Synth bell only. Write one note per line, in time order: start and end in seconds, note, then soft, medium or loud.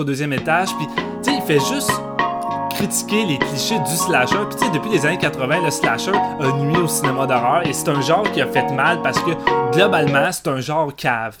0.67 0.84 A#5 soft
0.67 0.83 C#6 medium
1.28 1.44 F#5 soft
1.28 1.44 A#5 medium
1.58 1.87 A#5 medium
1.58 1.87 C#6 medium
1.89 2.05 C6 medium
1.89 2.05 D#6 medium
2.19 2.64 A#5 medium
2.19 2.63 C#6 medium
3.10 3.26 A#5 soft
3.10 3.26 C#6 medium
3.70 3.87 F#5 soft
3.70 3.86 A#5 medium
4.00 4.30 A#5 medium
4.00 4.29 C#6 medium
4.31 4.47 C6 medium
4.31 4.47 D#6 medium
4.61 5.06 A#5 medium
4.61 5.05 C#6 medium
5.53 5.69 A#5 soft
5.53 5.69 C#6 medium
6.14 6.30 F#5 medium
6.14 6.30 A#5 medium
6.45 6.73 A#5 medium
6.45 6.73 C#6 medium
6.76 6.91 C6 medium
6.76 6.91 D#6 medium
7.05 7.49 A#5 medium
7.05 7.49 C#6 medium
7.94 8.12 A#5 soft
7.94 8.11 C#6 medium
8.56 8.72 F#5 medium
8.56 8.72 A#5 medium
8.84 9.14 A#5 medium
8.84 9.14 C#6 medium
9.16 9.32 C6 soft
9.16 9.32 D#6 medium
9.46 9.91 A#5 medium
9.46 9.91 C#6 medium